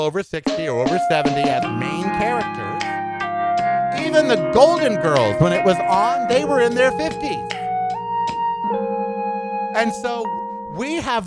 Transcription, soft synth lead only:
0, 0, Header, 1, 2, 480
1, 0, Start_track
1, 0, Tempo, 784314
1, 995, Time_signature, 6, 3, 24, 8
1, 6722, End_track
2, 0, Start_track
2, 0, Title_t, "Soft synth lead"
2, 0, Program_c, 0, 80
2, 298, Note_on_c, 0, 75, 84
2, 527, Note_on_c, 0, 77, 82
2, 536, Note_off_c, 0, 75, 0
2, 1012, Note_on_c, 0, 80, 98
2, 1022, Note_off_c, 0, 77, 0
2, 1244, Note_off_c, 0, 80, 0
2, 1253, Note_on_c, 0, 80, 92
2, 1732, Note_on_c, 0, 79, 86
2, 1741, Note_off_c, 0, 80, 0
2, 1973, Note_on_c, 0, 77, 92
2, 1982, Note_off_c, 0, 79, 0
2, 2454, Note_on_c, 0, 75, 102
2, 2463, Note_off_c, 0, 77, 0
2, 3165, Note_off_c, 0, 75, 0
2, 3176, Note_on_c, 0, 75, 83
2, 3412, Note_on_c, 0, 77, 92
2, 3422, Note_off_c, 0, 75, 0
2, 3892, Note_on_c, 0, 80, 104
2, 3901, Note_off_c, 0, 77, 0
2, 4124, Note_off_c, 0, 80, 0
2, 4137, Note_on_c, 0, 80, 101
2, 4612, Note_on_c, 0, 78, 100
2, 4622, Note_off_c, 0, 80, 0
2, 4858, Note_on_c, 0, 82, 110
2, 4867, Note_off_c, 0, 78, 0
2, 5336, Note_on_c, 0, 80, 114
2, 5345, Note_off_c, 0, 82, 0
2, 6526, Note_off_c, 0, 80, 0
2, 6722, End_track
0, 0, End_of_file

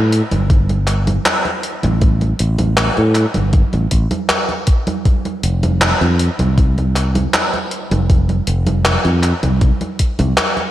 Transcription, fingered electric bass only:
0, 0, Header, 1, 2, 480
1, 0, Start_track
1, 0, Tempo, 759494
1, 1278, Time_signature, 4, 2, 24, 8
1, 6764, End_track
2, 0, Start_track
2, 0, Title_t, "Fingered electric bass"
2, 0, Program_c, 0, 33
2, 0, Note_on_c, 0, 45, 100
2, 129, Note_off_c, 0, 45, 0
2, 205, Note_on_c, 0, 31, 85
2, 745, Note_off_c, 0, 31, 0
2, 1165, Note_on_c, 0, 33, 100
2, 1465, Note_off_c, 0, 33, 0
2, 1518, Note_on_c, 0, 33, 99
2, 1824, Note_off_c, 0, 33, 0
2, 1884, Note_on_c, 0, 45, 96
2, 2050, Note_off_c, 0, 45, 0
2, 2124, Note_on_c, 0, 31, 88
2, 2290, Note_off_c, 0, 31, 0
2, 2362, Note_on_c, 0, 33, 88
2, 2444, Note_off_c, 0, 33, 0
2, 2474, Note_on_c, 0, 33, 82
2, 2563, Note_off_c, 0, 33, 0
2, 3435, Note_on_c, 0, 29, 100
2, 3742, Note_off_c, 0, 29, 0
2, 3799, Note_on_c, 0, 41, 100
2, 3968, Note_off_c, 0, 41, 0
2, 4042, Note_on_c, 0, 36, 89
2, 4584, Note_off_c, 0, 36, 0
2, 5002, Note_on_c, 0, 29, 103
2, 5304, Note_off_c, 0, 29, 0
2, 5356, Note_on_c, 0, 29, 104
2, 5663, Note_off_c, 0, 29, 0
2, 5720, Note_on_c, 0, 41, 98
2, 5888, Note_off_c, 0, 41, 0
2, 5960, Note_on_c, 0, 36, 87
2, 6128, Note_off_c, 0, 36, 0
2, 6444, Note_on_c, 0, 36, 104
2, 6525, Note_off_c, 0, 36, 0
2, 6764, End_track
0, 0, End_of_file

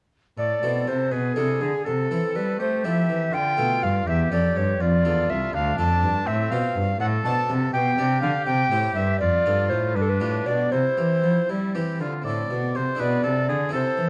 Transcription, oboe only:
0, 0, Header, 1, 2, 480
1, 0, Start_track
1, 0, Key_signature, 0, "minor"
1, 0, Tempo, 493827
1, 365, Time_signature, 6, 3, 24, 8
1, 3722, Tempo, 487805
1, 6126, Key_signature, 0, "major"
1, 9002, Tempo, 509338
1, 11882, Tempo, 491803
1, 13682, End_track
2, 0, Start_track
2, 0, Title_t, "Oboe"
2, 0, Program_c, 0, 68
2, 368, Note_on_c, 0, 69, 56
2, 1052, Note_off_c, 0, 69, 0
2, 1082, Note_on_c, 0, 68, 56
2, 1804, Note_on_c, 0, 69, 65
2, 1818, Note_off_c, 0, 68, 0
2, 2515, Note_off_c, 0, 69, 0
2, 2521, Note_on_c, 0, 67, 64
2, 3241, Note_on_c, 0, 65, 64
2, 3255, Note_off_c, 0, 67, 0
2, 3965, Note_on_c, 0, 67, 69
2, 3979, Note_off_c, 0, 65, 0
2, 4688, Note_on_c, 0, 65, 61
2, 4703, Note_off_c, 0, 67, 0
2, 5406, Note_on_c, 0, 62, 65
2, 5421, Note_off_c, 0, 65, 0
2, 6116, Note_on_c, 0, 60, 70
2, 6131, Note_off_c, 0, 62, 0
2, 6587, Note_off_c, 0, 60, 0
2, 6847, Note_on_c, 0, 69, 85
2, 7526, Note_off_c, 0, 69, 0
2, 7562, Note_on_c, 0, 67, 84
2, 8975, Note_off_c, 0, 67, 0
2, 9015, Note_on_c, 0, 65, 80
2, 9720, Note_on_c, 0, 62, 67
2, 9734, Note_off_c, 0, 65, 0
2, 10433, Note_off_c, 0, 62, 0
2, 10439, Note_on_c, 0, 64, 51
2, 11103, Note_off_c, 0, 64, 0
2, 11166, Note_on_c, 0, 64, 59
2, 11389, Note_off_c, 0, 64, 0
2, 11406, Note_on_c, 0, 67, 56
2, 11642, Note_off_c, 0, 67, 0
2, 11652, Note_on_c, 0, 65, 56
2, 11874, Note_off_c, 0, 65, 0
2, 11880, Note_on_c, 0, 74, 78
2, 12378, Note_on_c, 0, 72, 63
2, 12393, Note_off_c, 0, 74, 0
2, 12608, Note_on_c, 0, 71, 74
2, 12622, Note_off_c, 0, 72, 0
2, 12839, Note_off_c, 0, 71, 0
2, 12845, Note_on_c, 0, 69, 67
2, 13082, Note_off_c, 0, 69, 0
2, 13086, Note_on_c, 0, 68, 72
2, 13317, Note_off_c, 0, 68, 0
2, 13323, Note_on_c, 0, 69, 75
2, 13655, Note_off_c, 0, 69, 0
2, 13682, End_track
0, 0, End_of_file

